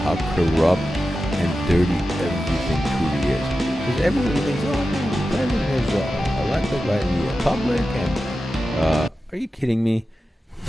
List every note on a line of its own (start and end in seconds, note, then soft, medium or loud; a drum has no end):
0.00 0.12 G1 medium
0.00 0.16 G2 medium
0.00 0.17 G2 loud
0.00 0.17 D3 medium
0.00 0.17 D3 loud
0.00 0.19 G3 loud
0.00 0.18 G3 medium
0.00 0.19 B3 medium
0.00 0.15 D4 medium
0.00 0.18 D4 loud
0.00 0.20 G4 loud
0.00 0.20 D5 loud
0.16 0.32 G1 medium
0.16 0.36 G2 medium
0.16 0.37 D3 medium
0.16 0.38 G3 medium
0.16 0.37 B3 medium
0.16 0.38 D4 medium
0.16 0.37 F#4 medium
0.16 0.36 F#5 medium
0.16 kick loud
0.16 open hi-hat medium
0.21 0.39 G4 medium
0.36 0.50 G1 medium
0.36 0.55 G2 medium
0.36 0.56 D3 medium
0.36 0.58 G3 loud
0.36 0.57 B3 loud
0.36 0.57 D4 medium
0.36 0.56 G4 medium
0.36 0.59 G4 loud
0.36 0.54 G5 loud
0.48 kick medium
0.54 0.74 G2 medium
0.54 0.69 G2 loud
0.54 0.75 D3 medium
0.54 0.76 G3 loud
0.54 0.76 B3 medium
0.54 0.92 E4 medium
0.54 0.95 E5 loud
0.54 snare loud
0.54 open hi-hat medium
0.59 0.76 D4 medium
0.59 0.77 G4 loud
0.76 0.88 D2 medium
0.76 0.93 G2 medium
0.76 0.94 D3 loud
0.76 0.95 G3 medium
0.76 0.95 B3 loud
0.76 0.95 D4 loud
0.76 0.96 G4 medium
0.93 1.07 G1 medium
0.93 1.12 G2 medium
0.93 1.13 D3 loud
0.93 1.14 G3 loud
0.93 1.14 B3 medium
0.93 1.13 D4 medium
0.93 1.14 D4 loud
0.93 1.15 G4 loud
0.93 1.12 D5 medium
0.93 kick loud
0.93 open hi-hat medium
1.13 1.27 G1 medium
1.13 1.31 G2 medium
1.13 1.32 D3 medium
1.13 1.33 G3 medium
1.13 1.33 B3 medium
1.13 1.33 D4 medium
1.13 1.32 D4 medium
1.13 1.34 G4 medium
1.13 1.33 D5 loud
1.24 kick medium
1.32 1.51 G2 medium
1.32 1.45 G2 loud
1.32 1.51 D3 medium
1.32 1.53 G3 medium
1.32 1.52 B3 loud
1.32 1.53 D4 medium
1.32 1.51 E4 medium
1.32 1.54 G4 loud
1.32 1.51 E5 loud
1.32 snare loud
1.32 open hi-hat medium
1.51 1.64 D2 medium
1.51 1.69 G2 medium
1.51 1.70 D3 medium
1.51 1.71 G3 medium
1.51 1.71 B3 medium
1.51 2.25 D4 medium
1.51 1.71 D4 medium
1.51 1.73 G4 loud
1.51 2.26 D5 medium
1.70 1.83 G1 loud
1.70 1.88 G2 medium
1.70 1.89 D3 medium
1.70 1.90 G3 medium
1.70 1.89 B3 medium
1.70 1.90 D4 loud
1.70 1.91 G4 loud
1.70 kick loud
1.70 open hi-hat medium
1.89 2.02 G1 loud
1.89 2.07 G2 medium
1.89 2.07 D3 loud
1.89 2.08 G3 loud
1.89 2.08 B3 loud
1.89 2.09 D4 loud
1.89 2.10 G4 loud
1.99 kick medium
2.08 2.21 G1 loud
2.08 2.26 G2 medium
2.08 2.27 D3 loud
2.08 2.28 G3 loud
2.08 2.28 B3 loud
2.08 2.28 D4 loud
2.08 2.30 G4 loud
2.08 snare loud
2.08 open hi-hat medium
2.26 2.40 D2 medium
2.26 2.45 G2 medium
2.26 2.45 D3 loud
2.26 2.47 G3 loud
2.26 2.46 B3 medium
2.26 2.46 D4 loud
2.26 2.72 E4 medium
2.26 2.48 G4 medium
2.26 2.75 E5 loud
2.46 2.59 C2 medium
2.46 2.65 C3 medium
2.46 2.66 G3 loud
2.46 2.66 C4 medium
2.46 2.66 E4 loud
2.46 2.68 G4 loud
2.46 kick loud
2.46 crash loud
2.66 2.78 C2 medium
2.66 2.84 C3 medium
2.66 2.85 G3 medium
2.66 2.84 C4 medium
2.66 2.85 E4 loud
2.66 2.86 G4 loud
2.74 3.11 G4 medium
2.74 3.13 G5 loud
2.74 kick medium
2.85 2.97 C2 loud
2.85 3.02 C3 medium
2.85 3.04 G3 loud
2.85 3.03 C4 medium
2.85 3.04 E4 loud
2.85 3.05 G4 loud
2.85 snare loud
2.85 open hi-hat medium
3.03 3.15 C2 medium
3.03 3.22 C3 medium
3.03 3.23 G3 loud
3.03 3.23 C4 medium
3.03 3.23 E4 loud
3.03 3.24 G4 medium
3.13 3.76 E4 medium
3.13 3.77 E5 loud
3.23 3.35 C2 medium
3.23 3.40 C3 medium
3.23 3.42 G3 medium
3.23 3.41 C4 medium
3.23 3.42 E4 loud
3.23 3.43 G4 loud
3.23 kick loud
3.23 open hi-hat medium
3.41 3.53 C2 loud
3.41 3.60 C3 loud
3.41 3.61 G3 medium
3.41 3.61 C4 medium
3.41 3.61 E4 loud
3.41 3.62 G4 loud
3.51 kick medium
3.60 3.72 C3 loud
3.60 3.78 C3 loud
3.60 3.80 G3 medium
3.60 3.79 C4 loud
3.60 3.80 E4 medium
3.60 3.80 G4 medium
3.60 snare loud
3.60 open hi-hat medium
3.78 3.98 F#1 medium
3.78 3.97 C3 medium
3.78 3.99 G3 medium
3.78 3.97 C4 medium
3.78 3.97 E4 medium
3.78 3.98 E4 medium
3.78 4.00 G4 medium
3.78 3.98 E5 medium
3.97 4.10 G1 loud
3.97 4.15 G2 loud
3.97 4.15 D3 medium
3.97 4.16 G3 loud
3.97 4.04 B3 medium
3.97 4.17 B3 loud
3.97 4.17 D4 loud
3.97 4.17 G4 loud
3.97 4.03 B4 medium
3.97 kick loud
3.97 open hi-hat medium
4.16 4.29 G1 medium
4.16 4.34 G2 medium
4.16 4.35 D3 loud
4.16 4.35 G3 medium
4.16 4.36 B3 medium
4.16 4.53 B3 medium
4.16 4.37 D4 loud
4.16 4.37 G4 loud
4.16 4.56 B4 medium
4.26 kick medium
4.35 4.54 G2 medium
4.35 4.49 G2 medium
4.35 4.54 D3 medium
4.35 4.55 G3 medium
4.35 4.55 B3 loud
4.35 4.55 D4 loud
4.35 4.55 G4 medium
4.35 snare loud
4.35 open hi-hat medium
4.54 4.68 D2 medium
4.54 4.72 G2 medium
4.54 4.73 D3 loud
4.54 4.73 G3 medium
4.54 4.72 A3 medium
4.54 4.73 B3 loud
4.54 4.74 D4 loud
4.54 4.74 G4 medium
4.54 4.74 A4 medium
4.73 4.86 G1 loud
4.73 4.91 G2 medium
4.73 4.92 D3 medium
4.73 4.92 G3 medium
4.73 5.28 G3 medium
4.73 4.92 B3 medium
4.73 4.93 D4 medium
4.73 5.31 G4 medium
4.73 4.93 G4 medium
4.73 kick loud
4.73 snare medium
4.92 5.05 G1 medium
4.92 5.09 G2 loud
4.92 5.09 D3 loud
4.92 5.10 G3 medium
4.92 5.10 B3 loud
4.92 5.11 D4 loud
4.92 5.11 G4 medium
4.92 snare medium
5.10 5.24 G1 loud
5.10 5.28 G2 medium
5.10 5.28 D3 medium
5.10 5.29 G3 medium
5.10 5.30 B3 medium
5.10 5.30 D4 medium
5.10 5.30 G4 loud
5.10 snare loud
5.29 5.43 G1 medium
5.29 5.48 G2 medium
5.29 5.47 D3 medium
5.29 5.48 G3 medium
5.29 5.49 B3 medium
5.29 5.49 D4 medium
5.29 5.49 G4 medium
5.29 snare loud
5.48 5.68 C2 medium
5.48 5.67 C3 medium
5.48 5.68 G3 medium
5.48 5.68 C4 loud
5.48 5.77 C4 medium
5.48 5.68 E4 medium
5.48 kick loud
5.48 crash medium
5.52 5.80 C5 medium
5.67 5.86 C2 medium
5.67 5.86 C3 medium
5.67 5.87 G3 loud
5.67 5.87 C4 medium
5.67 5.87 E4 medium
5.78 5.83 D4 medium
5.78 5.84 D5 loud
5.78 kick medium
5.87 6.06 C2 loud
5.87 6.06 C3 medium
5.87 6.07 G3 medium
5.87 6.07 C4 loud
5.87 6.08 E4 loud
5.87 6.15 E4 medium
5.87 snare loud
5.87 crash medium
5.91 6.19 E5 loud
6.06 6.25 A1 medium
6.06 6.24 C3 medium
6.06 6.25 G3 medium
6.06 6.25 C4 loud
6.06 6.25 E4 medium
6.18 6.26 G4 medium
6.18 6.27 G5 loud
6.25 6.44 C2 medium
6.25 6.44 C3 loud
6.25 6.44 G3 medium
6.25 6.44 C4 medium
6.25 6.45 E4 loud
6.25 6.53 G4 medium
6.25 6.55 G5 medium
6.25 kick loud
6.25 crash medium
6.45 6.63 G2 medium
6.45 6.61 C3 medium
6.45 6.62 G3 medium
6.45 6.63 C4 medium
6.45 6.63 E4 medium
6.54 6.81 E4 medium
6.54 6.81 E5 loud
6.54 kick medium
6.63 6.82 C2 loud
6.63 6.80 C3 medium
6.63 6.81 G3 medium
6.63 6.81 C4 medium
6.63 6.82 E4 loud
6.63 snare loud
6.63 crash medium
6.81 7.01 G2 medium
6.81 6.99 C3 medium
6.81 6.99 G3 medium
6.81 6.99 C4 loud
6.81 7.27 C4 medium
6.81 7.00 E4 medium
6.81 7.32 C5 loud
7.00 7.19 C2 medium
7.00 7.18 C3 medium
7.00 7.19 G3 medium
7.00 7.19 C4 medium
7.00 7.20 E4 loud
7.00 kick loud
7.00 crash medium
7.19 7.38 C2 medium
7.19 7.38 C3 loud
7.19 7.38 G3 medium
7.19 7.39 C4 medium
7.19 7.39 E4 medium
7.30 7.40 B3 medium
7.30 7.41 B4 medium
7.30 kick medium
7.39 7.56 C2 medium
7.39 7.56 C3 medium
7.39 7.57 G3 medium
7.39 7.67 A3 medium
7.39 7.57 C4 loud
7.39 7.58 E4 loud
7.39 7.67 A4 loud
7.39 snare loud
7.39 crash medium
7.57 7.76 C2 medium
7.57 7.75 C3 medium
7.57 7.75 G3 medium
7.57 7.76 C4 medium
7.57 7.76 E4 medium
7.68 7.95 B3 medium
7.68 7.97 B4 loud
7.76 8.14 C2 medium
7.76 7.94 C3 loud
7.76 7.95 G3 medium
7.76 7.95 C4 medium
7.76 7.96 E4 loud
7.76 kick loud
7.76 crash medium
7.95 8.13 C3 medium
7.95 8.14 G3 medium
7.95 8.14 C4 medium
7.95 8.32 C4 medium
7.95 8.15 E4 medium
7.95 8.33 C5 medium
8.06 kick medium
8.15 8.33 C2 loud
8.15 8.33 C3 medium
8.15 8.34 G3 medium
8.15 8.34 C4 medium
8.15 8.35 E4 loud
8.15 snare loud
8.15 crash medium
8.34 8.52 C2 medium
8.34 8.53 C3 medium
8.34 8.53 G3 medium
8.34 8.53 C4 medium
8.34 8.53 E4 loud
8.54 8.72 A#1 medium
8.54 8.71 A#2 loud
8.54 8.71 D3 loud
8.54 8.72 F3 medium
8.54 8.73 A#3 loud
8.54 8.81 D4 medium
8.54 8.73 D4 medium
8.54 8.81 D5 medium
8.54 kick loud
8.54 crash medium
8.71 8.91 A#1 medium
8.71 8.90 A#2 medium
8.71 8.90 D3 loud
8.71 8.91 F3 medium
8.71 8.91 A#3 loud
8.71 8.92 D4 medium
8.83 9.08 D4 medium
8.83 9.08 D5 loud
8.83 kick medium
8.90 9.08 A#1 medium
8.90 9.08 A#2 medium
8.90 9.08 D3 medium
8.90 9.08 F3 loud
8.90 9.08 A#3 loud
8.90 9.08 D4 loud
8.90 snare loud
8.90 crash medium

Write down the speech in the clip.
how corrupt and dirty everything truly is. Because everybody thinks, oh, you know, the president is uh, elected by the uh, public, and uh, are you kidding me?